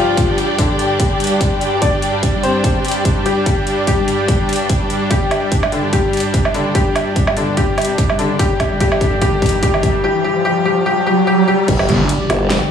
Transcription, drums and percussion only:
0.17 kick loud
0.17 closed hi-hat medium
0.38 closed hi-hat medium
0.58 kick loud
0.58 closed hi-hat medium
0.79 closed hi-hat medium
1.00 kick medium
1.00 closed hi-hat medium
1.20 closed hi-hat medium
1.24 closed hi-hat medium
1.27 closed hi-hat medium
1.41 kick loud
1.41 closed hi-hat medium
1.61 closed hi-hat medium
1.82 kick loud
1.82 closed hi-hat medium
2.02 closed hi-hat medium
2.23 kick loud
2.23 closed hi-hat medium
2.43 closed hi-hat medium
2.64 kick medium
2.64 closed hi-hat medium
2.85 closed hi-hat soft
2.88 closed hi-hat medium
2.91 closed hi-hat medium
3.05 kick loud
3.05 closed hi-hat medium
3.26 closed hi-hat medium
3.46 kick loud
3.46 closed hi-hat medium
3.67 closed hi-hat soft
3.87 kick loud
3.87 closed hi-hat medium
4.08 closed hi-hat medium
4.28 kick medium
4.28 closed hi-hat medium
4.49 closed hi-hat soft
4.53 closed hi-hat medium
4.56 closed hi-hat medium
4.69 kick loud
4.69 closed hi-hat medium
4.90 closed hi-hat medium
5.11 kick loud
5.11 closed hi-hat medium
5.31 closed hi-hat soft
5.31 low woodblock medium
5.52 kick loud
5.52 closed hi-hat medium
5.63 low woodblock medium
5.72 closed hi-hat soft
5.93 kick loud
5.93 closed hi-hat medium
6.13 closed hi-hat soft
6.17 closed hi-hat medium
6.20 closed hi-hat medium
6.34 kick loud
6.34 closed hi-hat medium
6.45 low woodblock medium
6.54 closed hi-hat soft
6.75 kick loud
6.75 closed hi-hat medium
6.96 closed hi-hat soft
6.96 low woodblock medium
7.16 kick loud
7.16 closed hi-hat medium
7.27 low woodblock medium
7.37 closed hi-hat medium
7.57 kick loud
7.57 closed hi-hat medium
7.78 closed hi-hat soft
7.78 low woodblock medium
7.82 closed hi-hat medium
7.85 closed hi-hat medium
7.98 kick loud
7.98 closed hi-hat medium
8.10 low woodblock medium
8.19 closed hi-hat soft
8.39 kick loud
8.39 closed hi-hat medium
8.60 kick loud
8.60 closed hi-hat medium
8.60 low woodblock medium
8.80 kick loud
8.80 closed hi-hat medium
8.92 low woodblock medium
9.01 kick loud
9.01 closed hi-hat medium
9.22 kick loud
9.22 closed hi-hat medium
9.42 kick loud
9.42 closed hi-hat soft
9.46 closed hi-hat medium
9.49 closed hi-hat medium
9.63 kick loud
9.63 closed hi-hat medium
9.74 low woodblock medium
9.83 kick loud
9.83 closed hi-hat medium
11.68 kick loud
11.68 closed hi-hat medium
11.68 crash loud
11.79 low woodblock medium
11.89 closed hi-hat medium
12.09 closed hi-hat medium
12.30 closed hi-hat medium
12.30 low woodblock medium
12.50 snare loud
12.50 closed hi-hat medium

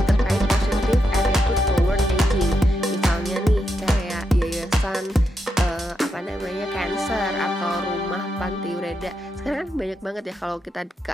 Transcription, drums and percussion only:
0.09 kick loud
0.09 closed hi-hat medium
0.19 cross-stick medium
0.30 open hi-hat loud
0.40 cross-stick soft
0.40 closed hi-hat medium
0.51 kick loud
0.51 clap loud
0.51 closed hi-hat medium
0.61 closed hi-hat soft
0.72 cross-stick medium
0.72 open hi-hat medium
0.83 closed hi-hat medium
0.93 kick loud
0.93 cross-stick soft
0.93 closed hi-hat medium
1.14 open hi-hat loud
1.25 cross-stick medium
1.25 closed hi-hat medium
1.35 kick loud
1.35 clap loud
1.35 closed hi-hat medium
1.46 cross-stick soft
1.57 open hi-hat loud
1.67 closed hi-hat medium
1.78 kick loud
1.78 cross-stick medium
1.78 closed hi-hat medium
1.99 cross-stick soft
1.99 open hi-hat loud
2.09 closed hi-hat medium
2.20 kick loud
2.20 clap loud
2.20 closed hi-hat medium
2.30 cross-stick medium
2.30 closed hi-hat soft
2.41 open hi-hat medium
2.52 cross-stick soft
2.52 closed hi-hat medium
2.62 kick loud
2.62 closed hi-hat medium
2.83 cross-stick medium
2.83 open hi-hat loud
2.94 closed hi-hat soft
3.04 kick loud
3.04 cross-stick soft
3.04 clap loud
3.04 closed hi-hat medium
3.26 open hi-hat loud
3.36 cross-stick medium
3.36 closed hi-hat medium
3.47 kick loud
3.47 closed hi-hat medium
3.57 cross-stick soft
3.68 open hi-hat loud
3.78 closed hi-hat soft
3.89 kick loud
3.89 cross-stick medium
3.89 clap loud
3.89 closed hi-hat medium
4.00 closed hi-hat soft
4.10 cross-stick soft
4.10 open hi-hat medium
4.21 closed hi-hat soft
4.31 kick loud
4.31 closed hi-hat medium
4.42 cross-stick medium
4.42 closed hi-hat soft
4.52 open hi-hat loud
4.63 cross-stick soft
4.63 closed hi-hat soft
4.73 kick loud
4.73 clap loud
4.73 closed hi-hat medium
4.95 cross-stick medium
4.95 open hi-hat medium
5.05 closed hi-hat soft
5.16 kick loud
5.16 cross-stick soft
5.16 closed hi-hat medium
5.26 closed hi-hat soft
5.37 open hi-hat loud
5.47 cross-stick medium
5.47 clap soft
5.47 closed hi-hat soft
5.58 kick loud
5.58 clap loud
5.58 closed hi-hat medium
5.69 cross-stick soft
5.69 closed hi-hat soft
5.79 open hi-hat medium
5.90 closed hi-hat soft
6.00 snare loud
6.00 open hi-hat medium

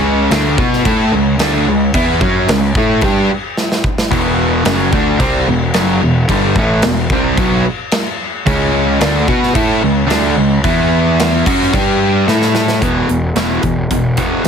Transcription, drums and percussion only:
0.31 snare loud
0.31 crash medium
0.58 kick loud
0.73 snare soft
0.85 kick medium
0.85 crash medium
1.39 snare loud
1.39 crash medium
1.94 kick medium
1.94 crash medium
2.21 kick medium
2.48 snare loud
2.48 crash medium
2.75 kick loud
3.01 kick loud
3.01 crash medium
3.57 snare medium
3.72 snare medium
3.84 kick medium
3.98 snare medium
4.12 kick medium
4.12 crash medium
4.65 snare loud
4.65 crash medium
4.93 kick loud
5.20 kick loud
5.20 crash medium
5.74 snare medium
5.74 crash medium
6.29 kick medium
6.29 crash medium
6.56 kick loud
6.82 snare loud
6.82 crash medium
7.10 kick loud
7.37 kick loud
7.37 crash medium
7.91 snare loud
7.91 crash medium
8.47 kick medium
8.47 crash medium
9.01 snare loud
9.01 crash medium
9.28 kick loud
9.43 snare soft
9.55 kick loud
9.55 crash medium
10.10 snare loud
10.10 crash medium
10.64 kick medium
10.64 crash medium
11.19 snare loud
11.19 crash medium
11.46 kick loud
11.46 crash medium
11.62 snare soft
11.73 kick loud
11.73 crash medium
12.28 snare medium
12.42 snare medium
12.55 snare medium
12.68 snare medium
12.82 kick medium
12.82 closed hi-hat medium
13.09 closed hi-hat soft
13.36 snare loud
13.36 closed hi-hat medium
13.63 kick medium
13.63 closed hi-hat soft
13.91 kick medium
13.91 closed hi-hat medium
14.17 kick medium
14.17 closed hi-hat medium

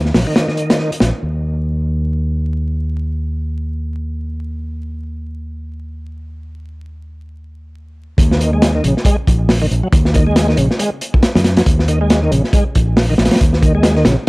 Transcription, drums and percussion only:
0.05 snare soft
0.14 snare loud
0.14 open hi-hat medium
0.36 snare loud
0.36 closed hi-hat medium
0.48 snare soft
0.57 closed hi-hat medium
0.70 snare loud
0.70 closed hi-hat medium
0.79 snare soft
0.92 closed hi-hat medium
1.00 snare loud
1.00 closed hi-hat medium
8.18 kick loud
8.18 closed hi-hat medium
8.31 snare medium
8.41 closed hi-hat medium
8.62 snare loud
8.62 closed hi-hat medium
8.84 closed hi-hat medium
8.97 snare soft
9.05 kick loud
9.05 closed hi-hat loud
9.27 kick medium
9.27 closed hi-hat medium
9.49 snare loud
9.49 open hi-hat medium
9.71 closed hi-hat medium
9.92 kick loud
9.92 closed hi-hat medium
10.05 snare soft
10.14 kick medium
10.14 closed hi-hat medium
10.36 snare loud
10.36 closed hi-hat medium
10.49 snare soft
10.57 closed hi-hat medium
10.71 snare soft
10.79 closed hi-hat medium
11.01 closed hi-hat medium
11.14 kick medium
11.23 snare loud
11.23 closed hi-hat medium
11.35 snare loud
11.35 closed hi-hat medium
11.44 snare loud
11.44 closed hi-hat medium
11.57 snare loud
11.57 closed hi-hat medium
11.66 kick loud
11.66 closed hi-hat medium
11.79 snare soft
11.88 closed hi-hat medium
12.10 snare loud
12.10 closed hi-hat medium
12.32 closed hi-hat medium
12.44 snare soft
12.53 kick loud
12.53 closed hi-hat medium
12.75 kick medium
12.75 closed hi-hat medium
12.97 snare loud
12.97 open hi-hat medium
13.18 snare medium
13.18 closed hi-hat medium
13.25 snare medium
13.25 closed hi-hat medium
13.31 snare medium
13.31 closed hi-hat medium
13.35 snare medium
13.35 closed hi-hat medium
13.41 kick loud
13.41 closed hi-hat medium
13.53 snare soft
13.63 kick loud
13.63 closed hi-hat medium
13.83 snare loud
13.83 closed hi-hat medium
13.96 snare soft
14.05 snare loud
14.05 closed hi-hat medium

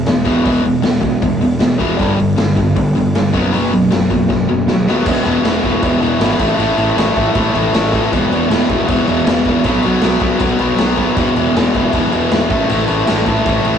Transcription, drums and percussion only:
0.06 snare loud
0.06 open hi-hat medium
0.25 kick medium
0.25 open hi-hat medium
0.45 kick loud
0.45 open hi-hat medium
0.66 open hi-hat medium
0.83 snare loud
0.83 open hi-hat medium
1.03 kick medium
1.03 open hi-hat medium
1.22 kick loud
1.22 open hi-hat medium
1.42 open hi-hat medium
1.60 snare loud
1.60 open hi-hat medium
1.80 kick medium
1.80 open hi-hat medium
1.99 kick loud
1.99 open hi-hat medium
2.20 open hi-hat medium
2.38 snare loud
2.38 open hi-hat medium
2.57 kick medium
2.57 open hi-hat medium
2.76 kick loud
2.76 open hi-hat medium
2.97 open hi-hat medium
3.15 snare loud
3.15 open hi-hat medium
3.34 kick medium
3.34 open hi-hat medium
3.53 open hi-hat medium
3.73 open hi-hat medium
3.92 snare loud
3.92 open hi-hat medium
4.11 kick medium
4.11 open hi-hat medium
4.30 kick loud
4.30 snare medium
4.68 snare medium
4.87 snare medium
5.06 kick loud
5.06 crash loud
5.06 crash medium
5.25 crash medium
5.45 snare loud
5.45 crash loud
5.63 kick medium
5.63 crash medium
5.83 kick loud
5.83 crash medium
6.02 crash medium
6.21 snare loud
6.21 crash medium
6.39 kick loud
6.39 crash loud
6.60 crash medium
6.78 crash medium
6.98 snare loud
6.98 crash medium
7.17 kick medium
7.17 crash medium
7.35 kick loud
7.35 crash medium
7.55 crash medium
7.74 snare loud
7.74 crash medium
7.93 kick medium
7.93 crash medium
8.13 kick loud
8.13 crash medium
8.32 crash medium
8.51 snare loud
8.51 crash medium
8.69 kick medium
8.69 crash medium
8.88 kick loud
8.88 crash medium
9.08 crash medium
9.27 snare loud
9.27 crash loud
9.45 kick medium
9.45 crash medium
9.64 kick loud
9.64 crash medium
9.82 crash medium
10.02 snare loud
10.02 crash medium
10.20 kick medium
10.20 crash medium
10.40 kick loud
10.40 crash medium
10.59 crash medium
10.78 snare loud
10.78 crash medium
10.97 kick medium
10.97 crash medium
11.17 kick loud
11.17 crash medium
11.36 crash medium
11.56 snare loud
11.56 crash medium
11.74 kick medium
11.74 crash medium
11.93 kick loud
11.93 crash medium
12.12 crash medium
12.31 snare loud
12.31 crash medium
12.50 kick loud
12.50 crash medium
12.70 crash medium
12.87 crash medium
13.07 snare loud
13.07 crash loud
13.26 kick medium
13.26 crash medium
13.46 kick loud
13.46 crash medium
13.65 crash medium

